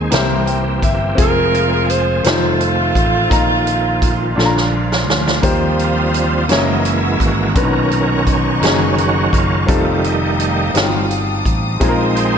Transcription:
Already playing: grand piano D#3 D#4 G#4 C5, tonewheel organ G#3 C4 G#4
0.11 fingered electric bass C2, grand piano C3 A#3 C4 E4 G4 C5, tonewheel organ E3 A#3 G4, snare, closed hi-hat
0.46 grand piano G5, closed hi-hat
0.82 fingered electric bass G1, grand piano E5, kick, closed hi-hat
1.15 fingered electric bass F1, grand piano C4 F4 G#4, kick, closed hi-hat
1.20 tonewheel organ F3 G#3 G#4, saxophone section F4 A#4
1.54 closed hi-hat
1.89 saxophone section C5, closed hi-hat
2.24 fingered electric bass F1, tonewheel organ D#3 A3 F4, grand piano A3 C4 D#4 F4 C5, saxophone section C4, snare, closed hi-hat
2.28 saxophone section A3 F4
2.61 closed hi-hat
2.95 fingered electric bass A1, kick, closed hi-hat
3.30 fingered electric bass A#1, grand piano A#2 D#4 F4 A#5, tonewheel organ F3, kick, closed hi-hat
3.67 closed hi-hat
4.02 kick, closed hi-hat
4.36 fingered electric bass A#1, grand piano A#2 D4 F4 A4, tonewheel organ D3 F3, snare
4.45 grand piano A#5
4.57 snare
4.92 snare
5.08 fingered electric bass D2, snare
5.27 snare
5.41 fingered electric bass D#2, grand piano D#3 A#3 D#4 F4 G4 C5, tonewheel organ F3 G3 C4, string section F5 G5 C6 D#6, kick, closed hi-hat
5.79 tonewheel organ F4, closed hi-hat
6.14 closed hi-hat
6.48 fingered electric bass F#1, tonewheel organ E3 G#3 A#3 D#4, grand piano A#3 C#4 E4 F#4 C#5, string section F#5 A#5 C#6 E6, snare, closed hi-hat
6.85 tonewheel organ E4, closed hi-hat
7.20 fingered electric bass G#1, tonewheel organ F#4, kick, closed hi-hat
7.54 fingered electric bass B1, grand piano A#2 B2 C#4 D4 F#4 B4, tonewheel organ D#3 F#3 C#4 A#4, string section D#5 C#6, kick, closed hi-hat
7.63 grand piano D#4
7.91 closed hi-hat
8.27 kick, closed hi-hat
8.60 fingered electric bass F#1, grand piano A#3 C#4 D#4 F#4 G#4, closed hi-hat
8.65 snare
8.98 tonewheel organ F#4, closed hi-hat
9.33 fingered electric bass F#1, tonewheel organ F4, kick, closed hi-hat
9.66 fingered electric bass F1, tonewheel organ D#3 G3, grand piano G3 C4 D#4 F4 A4, string section F5 G5 A5 D#6, kick, closed hi-hat
9.70 tonewheel organ A3
10.04 tonewheel organ D#4, closed hi-hat
10.40 tonewheel organ D#4, closed hi-hat
10.74 fingered electric bass G1, grand piano G3 C4 D#4 F4 F#4, tonewheel organ F4, snare, closed hi-hat
10.83 grand piano G4
11.11 closed hi-hat
11.45 fingered electric bass A1, kick, closed hi-hat
11.80 fingered electric bass A#1, grand piano A#2 G#3 C4 D#4 F4 G#4, tonewheel organ G#3 C4 D#4, string section F5 A#5 C6, kick, closed hi-hat
11.89 grand piano A#4
12.16 tonewheel organ C5, closed hi-hat

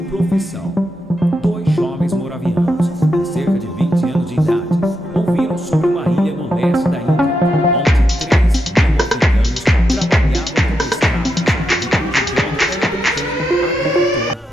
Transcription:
0.20 synth arpeggio sound F3
0.32 synth arpeggio sound G3
0.65 synth arpeggio sound F3
0.77 synth arpeggio sound G3
1.10 synth arpeggio sound F3
1.22 synth arpeggio sound F3
1.33 synth arpeggio sound C4
1.44 synth arpeggio sound F3
1.67 synth arpeggio sound D#3
1.78 synth arpeggio sound F4
2.00 synth arpeggio sound F3
2.12 synth arpeggio sound G3
2.45 synth arpeggio sound F3
2.57 synth arpeggio sound F3
2.68 synth arpeggio sound C4
2.80 synth arpeggio sound F3
3.02 synth arpeggio sound D#3
3.13 synth arpeggio sound F4
3.36 synth arpeggio sound F3
3.47 synth arpeggio sound G3
3.81 synth arpeggio sound F3
3.92 synth arpeggio sound F3
4.03 synth arpeggio sound C4
4.15 synth arpeggio sound F3
4.38 synth arpeggio sound D#3
4.48 synth arpeggio sound F4
4.71 synth arpeggio sound F3
4.83 synth arpeggio sound G3
5.16 synth arpeggio sound F3
5.28 synth arpeggio sound F3
5.39 synth arpeggio sound C4
5.50 synth arpeggio sound F3
5.73 synth arpeggio sound D#3
5.84 synth arpeggio sound F4
6.06 synth arpeggio sound F3
6.18 synth arpeggio sound G3
6.51 synth arpeggio sound F3
6.63 synth arpeggio sound F3
6.74 synth arpeggio sound C4
6.86 synth arpeggio sound F3
6.97 swell
7.08 synth arpeggio sound D#3
7.19 synth arpeggio sound C#4
7.42 synth arpeggio sound F3
7.54 synth arpeggio sound D#3
7.64 synth arpeggio sound F3
7.87 synth arpeggio sound F3, kick, clap, closed hi-hat, riser
7.99 synth arpeggio sound G3
8.09 open hi-hat
8.21 closed hi-hat
8.32 synth arpeggio sound F3, kick, clap, closed hi-hat
8.44 synth arpeggio sound F3
8.54 synth arpeggio sound C4, open hi-hat
8.66 synth arpeggio sound F3, closed hi-hat
8.77 kick, clap, closed hi-hat
8.89 synth arpeggio sound D#3
8.99 synth arpeggio sound F4, cross-stick, open hi-hat
9.11 cross-stick, closed hi-hat
9.22 synth arpeggio sound F3, kick, clap, closed hi-hat
9.34 synth arpeggio sound G3
9.45 open hi-hat
9.56 closed hi-hat
9.67 synth arpeggio sound F3, kick, clap, closed hi-hat
9.79 synth arpeggio sound F3
9.90 synth arpeggio sound C4, open hi-hat
10.01 synth arpeggio sound F3, closed hi-hat
10.12 kick, clap, closed hi-hat
10.24 synth arpeggio sound D#3
10.35 synth arpeggio sound F4, open hi-hat
10.47 closed hi-hat
10.57 synth arpeggio sound F3, kick, clap, closed hi-hat
10.69 synth arpeggio sound G3
10.80 cross-stick, open hi-hat
10.92 cross-stick, closed hi-hat
11.02 synth arpeggio sound F3, kick, clap, closed hi-hat
11.14 synth arpeggio sound F3
11.25 synth arpeggio sound C4, open hi-hat
11.37 synth arpeggio sound F3, closed hi-hat
11.48 kick, clap, closed hi-hat
11.60 synth arpeggio sound D#3
11.70 synth arpeggio sound F4, clap, open hi-hat
11.82 closed hi-hat
11.93 synth arpeggio sound F3, kick, clap, closed hi-hat
12.05 synth arpeggio sound G3
12.15 clap, open hi-hat
12.27 closed hi-hat
12.38 kick, clap, closed hi-hat
12.50 synth arpeggio sound D#3
12.60 synth arpeggio sound F4, clap, open hi-hat
12.72 closed hi-hat
12.83 synth arpeggio sound F3, kick, clap, closed hi-hat
12.95 synth arpeggio sound G3
13.06 clap, open hi-hat
13.17 closed hi-hat
13.40 synth arpeggio sound D#3
13.51 synth arpeggio sound F4
13.85 synth arpeggio sound D#3
13.96 synth arpeggio sound F4
14.30 synth arpeggio sound D#3

